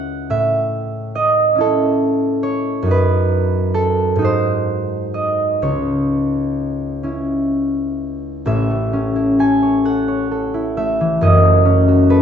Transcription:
0.00 0.33 C#2 soft
0.00 1.55 C#4 soft
0.00 1.57 E4 soft
0.00 0.29 E5 medium
0.00 0.60 F#5 medium
0.30 2.90 A2 soft
0.30 2.90 E5 medium
1.15 1.87 D#5 medium
1.55 2.90 C#4 soft
1.55 2.90 E4 soft
1.60 3.73 A4 medium
2.43 2.90 C#5 medium
2.82 4.24 F#2 medium
2.82 4.18 D#4 soft
2.88 4.19 F#4 soft
2.88 4.40 B4 medium
3.74 4.24 A4 medium
4.16 5.65 G#2 medium
4.16 5.65 D#4 soft
4.22 5.66 F#4 soft
4.22 5.65 C5 medium
5.14 5.66 D#5 medium
5.62 8.52 C#2 soft
5.62 9.53 C#5 medium
7.03 8.92 C#4 soft
7.03 9.14 E4 soft
8.45 11.25 A1 soft
8.45 11.25 A2 soft
8.45 10.76 E5 medium
8.70 10.76 A3 soft
8.93 11.64 C#4 soft
9.16 10.53 E4 soft
9.39 9.84 A4 soft
9.39 10.18 G#5 medium
9.62 10.07 C#5 soft
9.85 10.30 A4 soft
9.85 11.40 F#5 medium
10.08 12.21 C#5 soft
10.31 12.09 A4 soft
10.54 11.26 E4 soft
10.77 11.43 A3 soft
10.77 11.26 E5 medium
11.01 11.26 E3 soft
11.21 12.21 F#1 soft
11.21 12.21 F#2 medium
11.21 12.21 D#5 medium
11.44 12.21 A3 soft
11.65 12.21 C#4 soft
11.88 12.21 F#4 soft
12.10 12.21 A4 soft
12.10 12.21 B4 medium

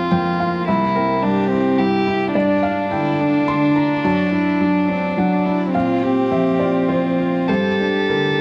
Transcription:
0.00 0.63 A#1 soft
0.00 0.12 F2 soft
0.00 0.13 C4 soft
0.00 0.70 C4 soft
0.00 0.28 F4 soft
0.00 0.67 F4 soft
0.00 0.70 C5 medium
0.11 0.56 F2 soft
0.11 1.23 A#3 soft
0.11 0.37 G5 medium
0.39 0.67 F4 soft
0.39 0.66 F5 medium
0.68 2.31 C2 medium
0.68 1.24 E4 soft
0.68 0.93 E5 medium
0.95 1.40 C4 soft
0.95 2.30 A#4 medium
1.23 1.68 G2 soft
1.23 1.50 D4 soft
1.23 1.81 G4 medium
1.51 1.80 C4 medium
1.51 1.96 E4 soft
1.78 2.23 G2 soft
1.78 2.33 E4 medium
1.78 2.33 G4 soft
2.07 2.35 E4 soft
2.34 4.01 G2 medium
2.34 5.70 D4 medium
2.34 2.90 D4 medium
2.34 2.61 D5 medium
2.63 3.09 D4 soft
2.63 2.89 F5 medium
2.91 3.37 D3 soft
2.91 3.22 E4 medium
2.91 3.44 G5 medium
3.21 4.05 D4 medium
3.21 3.65 D4 soft
3.48 3.93 D3 soft
3.48 3.74 C6 medium
3.76 4.04 D4 soft
3.76 4.02 A#5 medium
4.04 5.70 F#2 medium
4.04 4.32 F#4 medium
4.04 5.14 A5 medium
4.32 4.77 D4 soft
4.32 4.63 E4 medium
4.61 5.06 F#3 soft
4.61 4.92 D4 medium
4.89 5.20 C4 medium
4.89 5.34 D4 soft
5.17 5.63 F#3 soft
5.17 5.47 D4 soft
5.17 5.71 F#5 medium
5.46 5.75 D4 soft
5.46 5.74 E4 medium
5.74 7.45 A#2 soft
5.74 7.49 C4 soft
5.74 6.05 F4 medium
5.74 6.27 F5 medium
6.03 6.48 C4 soft
6.03 6.90 G4 medium
6.31 6.77 F3 soft
6.31 6.58 E5 medium
6.60 7.07 F4 soft
6.60 6.87 D5 medium
6.89 7.37 F3 soft
6.89 7.48 F4 soft
6.89 7.44 C5 medium
7.19 7.49 F4 soft
7.47 8.41 G2 soft
7.47 8.41 G4 medium
7.47 8.41 A4 soft
7.47 8.05 C5 medium
7.80 8.27 D4 soft
8.09 8.41 D3 soft
8.09 8.41 A#4 soft

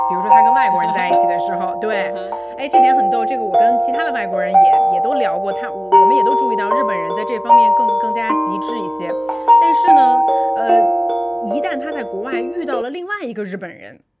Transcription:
0.00 0.27 C5 soft
0.00 0.27 G5 soft
0.00 0.28 A5 soft
0.00 0.29 C6 medium
0.29 1.07 C5 soft
0.29 1.08 G5 medium
0.29 1.07 A#5 medium
1.10 1.89 F4 medium
1.10 1.92 D5 medium
1.10 2.68 F5 medium
1.93 2.69 A#4 soft
1.93 2.69 D5 soft
2.32 2.71 A5 medium
2.73 3.51 F4 medium
2.73 3.50 A4 soft
2.73 3.50 C5 soft
2.73 3.50 G5 medium
3.54 3.93 A#4 medium
3.54 4.50 F5 medium
3.94 4.58 A#4 medium
4.33 4.97 D5 medium
4.54 4.74 G5 medium
4.73 5.36 A#4 medium
4.73 5.88 A5 medium
5.12 5.76 D5 medium
5.51 5.91 A#4 medium
5.92 8.26 G4 medium
5.92 6.68 A#5 medium
6.31 6.95 A#4 medium
6.71 7.35 D5 medium
6.71 7.47 C6 loud
7.10 7.74 A#4 medium
7.49 8.13 D5 medium
7.49 7.88 A#5 loud
7.88 8.29 A#4 medium
8.29 9.85 D#4 medium
8.29 9.25 C6 loud
8.69 9.33 A#4 medium
9.09 9.73 C5 medium
9.29 9.49 A5 loud
9.48 9.88 A#4 medium
9.48 9.87 A#5 loud
9.88 10.66 E4 medium
9.88 10.65 G5 loud
10.28 10.65 A#4 medium
10.28 10.65 C#5 medium
10.69 12.27 F4 medium
10.69 12.67 F5 medium
11.10 11.74 A#4 medium
11.51 12.15 D5 medium
11.92 12.32 A#4 soft
12.32 12.82 F4 medium
12.73 12.82 A4 medium
12.73 12.82 C5 soft

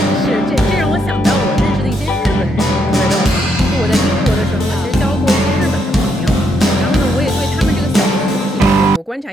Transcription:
0.00 0.13 G2 medium
0.00 0.56 C3 medium
0.00 0.24 E3 medium
0.00 0.24 C4 loud
0.00 0.25 D4 medium
0.00 0.25 G4 loud
0.24 0.52 D2 medium
0.24 0.56 E3 medium
0.24 0.57 C4 medium
0.24 0.57 D4 medium
0.24 0.57 G4 medium
0.57 1.41 G1 loud
0.57 1.24 G3 medium
0.57 1.25 A3 medium
0.57 1.09 D4 loud
0.57 1.09 G4 loud
0.57 1.08 B4 medium
0.57 kick loud
0.57 open hi-hat soft
1.09 1.25 D4 medium
1.09 1.26 G4 medium
1.09 1.26 B4 medium
1.24 1.92 G3 medium
1.24 1.57 A3 medium
1.24 1.58 D4 loud
1.24 1.59 G4 medium
1.24 1.59 B4 medium
1.24 snare loud
1.24 open hi-hat soft
1.58 2.14 G1 loud
1.58 1.75 A3 medium
1.58 1.74 D4 medium
1.58 1.74 G4 medium
1.58 1.74 B4 medium
1.58 kick medium
1.75 muted clean electric guitar stroke soft
1.92 open hi-hat soft
2.08 2.25 D4 medium
2.08 2.25 G4 medium
2.08 2.26 B4 medium
2.25 3.08 E1 medium
2.25 2.41 A3 medium
2.25 2.42 D4 medium
2.25 2.41 G4 medium
2.25 2.41 B4 medium
2.25 kick medium
2.58 3.23 G3 medium
2.58 2.92 A3 medium
2.58 2.92 D4 medium
2.58 2.93 G4 medium
2.58 2.93 B4 medium
2.58 snare medium
2.93 3.24 A3 medium
2.93 3.25 D4 medium
2.93 3.25 G4 medium
2.93 3.25 B4 medium
2.93 snare medium
3.10 snare medium
3.26 3.54 F1 medium
3.26 4.94 F3 medium
3.26 kick loud
3.26 crash loud
3.59 4.15 F1 medium
3.59 3.93 C4 medium
3.59 kick medium
3.59 open hi-hat soft
3.92 4.93 C4 medium
3.92 snare loud
3.92 open hi-hat medium
4.26 4.82 F1 medium
4.26 5.94 F4 medium
4.26 kick medium
4.26 open hi-hat medium
4.60 5.25 A4 medium
4.60 open hi-hat medium
4.94 5.77 F1 medium
4.94 5.59 C4 medium
4.94 kick medium
4.94 open hi-hat medium
5.27 6.94 A4 medium
5.27 snare loud
5.27 open hi-hat medium
5.60 6.26 C4 medium
5.60 open hi-hat medium
5.94 6.08 C2 medium
5.94 7.62 F3 medium
5.94 kick loud
5.94 open hi-hat medium
6.27 6.83 F1 medium
6.27 6.60 C4 medium
6.27 kick medium
6.27 open hi-hat medium
6.61 7.60 C4 medium
6.61 snare loud
6.61 open hi-hat medium
6.94 7.22 F1 medium
6.94 8.62 F4 medium
6.94 kick medium
6.94 open hi-hat medium
7.27 7.56 F1 loud
7.27 7.93 A4 medium
7.27 open hi-hat medium
7.61 7.89 F1 medium
7.61 8.27 C4 medium
7.61 kick medium
7.61 open hi-hat medium
7.94 8.62 A4 medium
7.94 snare loud
7.94 open hi-hat medium
8.28 8.62 C4 medium
8.28 open hi-hat medium
8.60 8.90 G1 loud
8.60 8.96 G2 medium
8.60 8.96 D3 loud
8.60 8.96 G3 medium
8.60 8.96 G3 loud
8.60 kick loud
8.60 open hi-hat medium

